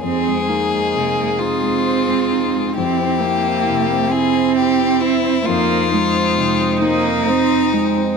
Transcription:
<<
  \new Staff \with { instrumentName = "Violin" } { \time 6/8 \key f \minor \tempo 4. = 44 aes'4. f'4. | g'4. aes'8 g'8 e'8 | f'4. ees'4. | }
  \new Staff \with { instrumentName = "Viola" } { \time 6/8 \key f \minor aes'2. | e'2. | ees'2. | }
  \new Staff \with { instrumentName = "Harmonium" } { \time 6/8 \key f \minor << { c''2.~ | c''2. | c''2. | } \\ { ees'2. | e'2. | ees'2. | } >> }
  \new Staff \with { instrumentName = "Harmonium" } { \time 6/8 \key f \minor aes2. | c'2.~ | c'2. | }
  \new Staff \with { instrumentName = "Grand piano" } { \time 6/8 \key f \minor f,16 aes16 ees'16 aes16 c16 aes16 ees'16 aes16 c''16 aes16 ees'16 aes16 | f,16 c'16 e'16 c'16 c16 c'16 e'16 c'16 c''16 c'16 e'16 c'16 | f,16 c'16 ees'16 c'16 c16 c'16 ees'16 c'16 c''8 ees'16 c'16 | }
  \new Staff \with { instrumentName = "Cello" } { \time 6/8 \key f \minor c'8 bes4 c'4. | c'8 bes4 c'4. | bes8 aes4 bes8 c'8 aes8 | }
>>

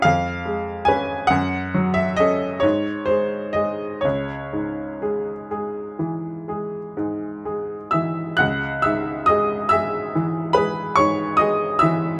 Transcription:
<<
  \new Staff \with { instrumentName = "Upright piano" } { \time 9/8 \key cis \minor \tempo 4. = 45 eis''4 gis''8 fis''8. e''16 dis''8 cis''8 bis'8 dis''8 | cis''2. r4 <e'' e'''>8 | <fis'' fis'''>8 <e'' e'''>8 <dis'' dis'''>8 <e'' e'''>4 <b' b''>8 <cis'' cis'''>8 <dis'' dis'''>8 <e'' e'''>8 | }
  \new Staff \with { instrumentName = "Upright piano" } { \clef bass \time 9/8 \key cis \minor eis,8 gis8 <cis' b'>8 fis,8 fis8 <cis' a'>8 gis,8 gis8 <gis gis'>8 | cis,8 gis,8 <gis gis'>8 <gis gis'>8 e8 <gis gis'>8 gis,8 <gis gis'>8 e8 | cis,8 gis,8 <gis gis'>8 <gis gis'>8 e8 <gis gis'>8 gis,8 <gis gis'>8 e8 | }
>>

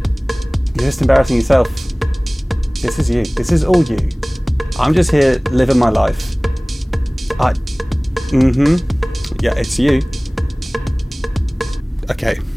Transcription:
\new DrumStaff \with { instrumentName = "Drums" } \drummode { \time 4/4 \tempo 4 = 122 <hh bd>16 hh16 <hho ss>16 hh16 <hh bd>16 hh16 <hho ss>16 hh16 <hh bd>16 <hh ss>16 hho16 hh16 <hh bd>16 <hh ss>16 hho16 hh16 | <hh bd ss>16 hh16 hho16 hh16 <hh bd ss>16 hh16 hho16 <hh ss>16 <hh bd>16 hh16 hho16 <hh ss>16 <hh bd>16 hh16 <hho ss>16 hh16 | <hh bd>16 hh16 <hho ss>16 hh16 <hh bd>16 <hh ss>16 hho16 hh16 <hh bd>16 <hh ss>16 hho16 hh16 <hh bd ss>16 hh16 hho16 hh16 | <hh bd>16 <hh ss>16 hho16 hh16 <hh bd ss>16 hh16 hho16 hh16 <hh bd ss>16 hh16 hho16 <hh ss>16 <hh bd>16 hh16 hho16 <hh ss>16 |
<hh bd>16 hh16 <hho ss>16 hh16 <hh bd>16 hh16 <hho ss>16 hh16 <hh bd>16 <hh ss>16 hho16 hh16 <hh bd>16 <hh ss>16 hho16 hh16 | <hh bd ss>16 hh16 hho16 hh16 <hh bd ss>16 hh16 hho16 <hh ss>16 <hh bd>16 hh16 hho16 <hh ss>16 <hh bd>16 hh16 <hho ss>16 hh16 | }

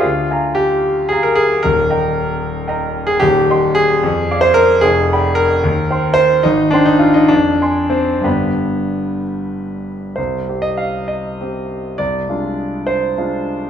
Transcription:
\new Staff \with { instrumentName = "Grand piano" } { \time 6/8 \key ees \major \tempo 4. = 72 << { d,8 <f'' aes'' bes''>4. <f'' aes'' bes''>4 | <ees,, ees,>8 <ees'' g'' bes''>4. <ees'' g'' bes''>4 | \key c \minor <ees,, ees,>8 <ees'' g'' c'''>4 f,8 <d'' f'' d'''>4 | <f,, f,>8 <d'' g'' b''>4 ees,8 <c'' g'' c'''>4 |
aes,,8 <c'' g'' c'''>4 f,8 <d'' aes'' c'''>4 | <g,, g, d'' g'' b''>2. | c,8 <c' g'>4. <c' g'>4 | c,8 <aes d' f'>4. <aes d' f'>4 | } \\ { f'4 g'4 aes'16 bes'16 aes'8 | bes'2~ bes'8. aes'16 | g'4 aes'4~ aes'16 c''16 bes'8 | aes'4 bes'4. c''8 |
ees'8 d'16 ees'16 f'16 ees'16 d'4 c'8 | b4. r4. | c''8. ees''16 f''8 ees''4. | d''4. c''4. | } >> }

